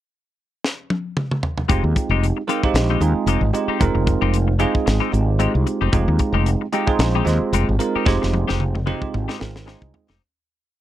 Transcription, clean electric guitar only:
1.69 1.83 G#3 medium
1.69 1.84 C4 medium
1.69 1.83 D#4 medium
1.69 1.83 G4 medium
1.84 muted clean electric guitar stroke medium
1.96 muted clean electric guitar stroke soft
2.11 2.25 G#3 medium
2.11 2.25 C4 medium
2.11 2.25 D#4 medium
2.11 2.25 G4 medium
2.37 muted clean electric guitar stroke soft
2.49 2.63 G#3 medium
2.49 2.63 C4 medium
2.49 2.63 D#4 medium
2.49 2.63 G4 medium
2.64 muted clean electric guitar stroke soft
2.75 muted clean electric guitar stroke soft
2.90 3.01 G#3 medium
2.90 3.01 C4 medium
2.90 3.01 D#4 medium
2.90 3.01 G4 medium
3.02 muted clean electric guitar stroke soft
3.27 3.42 G#3 medium
3.27 3.42 C4 medium
3.27 3.42 D#4 medium
3.27 3.41 G4 medium
3.54 muted clean electric guitar stroke soft
3.68 3.84 C4 soft
3.68 3.83 D#4 medium
3.68 3.83 G4 medium
3.95 muted clean electric guitar stroke soft
4.07 muted clean electric guitar stroke soft
4.22 4.37 G#3 medium
4.22 4.36 C4 medium
4.22 4.36 D#4 medium
4.22 4.36 G4 medium
4.48 muted clean electric guitar stroke soft
4.59 4.74 G#3 medium
4.59 4.74 C4 medium
4.59 4.74 D#4 medium
4.59 4.73 G4 medium
4.74 muted clean electric guitar stroke soft
4.86 muted clean electric guitar stroke soft
5.00 5.12 G#3 medium
5.00 5.12 C4 medium
5.00 5.12 D#4 medium
5.00 5.12 G4 medium
5.39 5.54 G#3 medium
5.39 5.54 C4 medium
5.39 5.53 D#4 medium
5.39 5.53 G4 medium
5.54 muted clean electric guitar stroke medium
5.66 muted clean electric guitar stroke soft
5.81 5.96 C4 medium
5.81 5.96 D#4 medium
5.81 5.96 G4 medium
6.08 muted clean electric guitar stroke soft
6.20 muted clean electric guitar stroke soft
6.34 6.49 G#3 medium
6.34 6.49 C4 medium
6.34 6.49 D#4 medium
6.34 6.49 G4 medium
6.61 muted clean electric guitar stroke soft
6.73 6.88 G#3 medium
6.73 6.88 C4 medium
6.73 6.88 D#4 medium
6.73 6.88 G4 medium
6.89 muted clean electric guitar stroke soft
7.01 muted clean electric guitar stroke soft
7.15 7.26 G#3 medium
7.15 7.26 C4 medium
7.15 7.27 D#4 medium
7.15 7.27 G4 medium
7.54 7.68 G#3 medium
7.54 7.68 C4 medium
7.54 7.68 D#4 medium
7.54 7.67 G4 medium
7.69 muted clean electric guitar stroke soft
7.81 muted clean electric guitar stroke soft
7.96 8.11 C4 soft
7.96 8.10 D#4 medium
7.96 8.10 G4 medium
8.22 muted clean electric guitar stroke medium
8.34 muted clean electric guitar stroke soft
8.48 8.63 G#3 medium
8.48 8.63 C4 medium
8.48 8.63 D#4 medium
8.48 8.63 G4 medium
8.75 muted clean electric guitar stroke soft
8.86 9.01 G#3 medium
8.86 9.01 C4 medium
8.86 9.01 D#4 medium
8.86 9.00 G4 medium
9.02 muted clean electric guitar stroke soft
9.14 muted clean electric guitar stroke soft
9.28 9.39 G#3 medium
9.28 9.39 C4 medium
9.28 9.39 D#4 medium
9.28 9.39 G4 medium
9.67 9.82 G#3 medium
9.67 9.82 C4 medium
9.67 9.82 D#4 medium
9.67 9.81 G4 medium
9.94 muted clean electric guitar stroke soft
10.09 10.21 C4 soft
10.09 10.21 D#4 soft
10.09 10.21 G4 medium

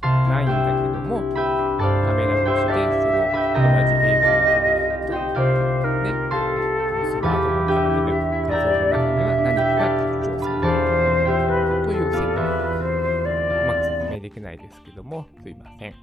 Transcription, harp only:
0.03 3.55 C2 medium
0.03 0.48 C5 medium
0.03 1.79 F5 medium
0.03 1.78 A5 medium
0.03 3.93 C6 loud
0.27 0.70 E4 medium
0.46 1.58 D4 medium
0.46 0.93 G4 medium
0.46 2.46 C5 medium
0.46 1.36 G5 loud
0.51 1.35 E5 medium
0.71 1.14 E4 medium
0.94 1.36 G4 medium
1.15 2.02 E4 medium
1.35 2.45 G4 medium
1.35 3.33 B4 medium
1.35 2.46 E5 medium
1.35 2.44 G5 medium
1.35 3.32 B5 loud
1.59 2.24 D4 medium
1.78 3.61 G2 medium
1.78 2.68 A4 medium
1.78 2.68 D5 medium
1.78 2.67 A5 loud
1.83 2.68 F5 medium
2.03 2.45 E4 medium
2.25 3.32 D4 medium
2.45 2.89 E4 medium
2.45 2.66 G4 medium
2.45 5.12 C5 medium
2.45 3.33 E5 medium
2.45 3.33 G5 medium
2.66 3.12 G4 medium
2.66 3.61 A4 medium
2.66 4.22 F5 medium
2.66 3.81 A5 medium
2.72 3.61 D5 medium
2.90 3.61 E4 medium
3.13 4.45 G4 medium
3.32 3.61 D4 medium
3.32 3.61 B4 medium
3.32 3.61 E5 medium
3.32 3.60 B5 loud
3.37 3.54 G5 medium
3.54 5.35 C2 medium
3.54 5.35 A#4 medium
3.54 5.12 D#5 medium
3.54 5.11 G5 medium
3.54 7.24 A#5 loud
3.79 4.20 F4 medium
4.02 5.12 D#4 medium
4.21 4.67 F4 medium
4.21 7.25 A4 medium
4.21 5.35 D5 medium
4.21 5.78 A5 medium
4.27 5.33 F5 medium
4.46 4.89 G4 medium
4.68 5.35 F4 medium
4.90 5.10 G4 medium
5.10 5.83 D#4 medium
5.10 6.31 G4 medium
5.10 6.30 C5 medium
5.10 7.67 G5 medium
5.16 7.25 D#5 medium
5.35 7.26 C2 medium
5.35 5.60 F4 medium
5.35 7.25 A#4 medium
5.35 8.93 D5 medium
5.35 6.30 F5 medium
5.61 6.08 F4 medium
5.84 7.01 D#4 medium
6.09 6.55 F4 medium
6.31 6.78 G4 medium
6.31 7.25 C5 medium
6.31 7.23 F5 medium
6.31 7.23 A5 medium
6.31 7.25 C6 loud
6.56 7.26 F4 medium
6.80 7.67 G4 medium
7.02 7.27 D#4 medium
7.23 10.61 E2 medium
7.23 7.67 B4 medium
7.23 8.93 F5 medium
7.23 8.92 A5 medium
7.23 10.41 B5 loud
7.49 7.88 E4 medium
7.66 8.74 D4 medium
7.66 8.09 G4 medium
7.66 9.57 B4 medium
7.66 8.51 G5 medium
7.71 8.52 E5 medium
7.89 8.31 E4 soft
8.10 8.52 G4 medium
8.32 9.16 E4 medium
8.50 9.55 G4 medium
8.50 10.67 A#4 medium
8.50 9.58 E5 medium
8.50 9.24 A#5 medium
8.55 9.56 G5 medium
8.75 9.37 D4 soft
8.93 10.67 B2 medium
8.93 9.77 A4 medium
8.93 9.78 D5 medium
8.93 9.79 F5 medium
8.93 9.78 A5 medium
9.17 9.57 E4 soft
9.38 10.40 D4 medium
9.56 10.00 E4 medium
9.56 9.79 G4 medium
9.56 10.41 B4 medium
9.56 10.66 G5 medium
9.61 11.26 E5 medium
9.77 10.20 G4 medium
9.77 10.63 A4 medium
9.77 10.63 D5 medium
9.77 10.42 A5 loud
9.83 10.42 F5 medium
10.01 13.91 E4 medium
10.21 10.67 G4 medium
10.40 10.67 D4 medium
10.40 12.13 B4 medium
10.40 14.16 B5 medium
10.44 10.63 F5 medium
10.44 10.61 A5 medium
10.62 12.36 E2 medium
10.62 12.36 A4 medium
10.62 12.13 D5 medium
10.62 14.16 A5 loud
10.67 12.12 F5 medium
10.86 11.27 F4 medium
11.06 11.47 C4 medium
11.25 11.70 F4 medium
11.25 14.16 G4 medium
11.25 12.36 C5 medium
11.25 12.35 E5 medium
11.25 12.76 G5 medium
11.48 11.92 C4 medium
11.71 12.13 F4 soft
11.93 12.79 C4 medium
12.12 13.99 B3 medium
12.12 12.59 F4 medium
12.12 14.16 B4 medium
12.12 14.16 F5 medium
12.17 14.16 D5 medium
12.36 14.16 E2 medium
12.36 14.16 A4 medium
12.36 14.16 C5 medium
12.36 14.16 E5 medium
12.60 13.03 F4 medium
12.80 13.25 C4 medium
13.05 13.49 F4 medium
13.26 13.73 C4 medium
13.50 14.16 F4 medium
13.74 14.16 C4 medium
14.00 14.16 B3 medium

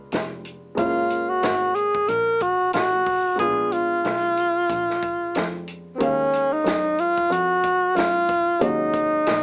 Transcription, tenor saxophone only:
0.79 1.31 F4 medium
1.29 1.76 F#4 medium
1.75 2.10 G#4 medium
2.08 2.43 A#4 loud
2.42 2.73 F#4 medium
2.74 3.35 F#4 medium
3.39 3.74 G#4 medium
3.72 5.68 F4 medium
5.95 6.03 C4 medium
6.01 6.54 C#4 medium
6.53 7.01 D#4 medium
7.00 7.34 F4 loud
7.32 7.98 F#4 loud
7.96 8.61 F4 loud
8.62 9.43 D#4 medium

